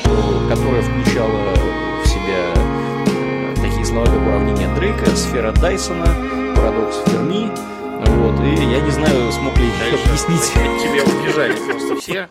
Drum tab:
CC |x-------|--------|--------|
HH |-xxxxxxx|xxxxxxxx|xxxxxxxx|
SD |--o---o-|--o---o-|--o---o-|
BD |o--ooo--|o--ooo--|o--ooo--|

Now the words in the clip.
про, которая включала в себя такие слова, как уравнение Дрейка, сфера Дайсона, парадокс Ферми, вот, и я не знаю, смог ли ей объяснить. От, от тебя убежали просто все.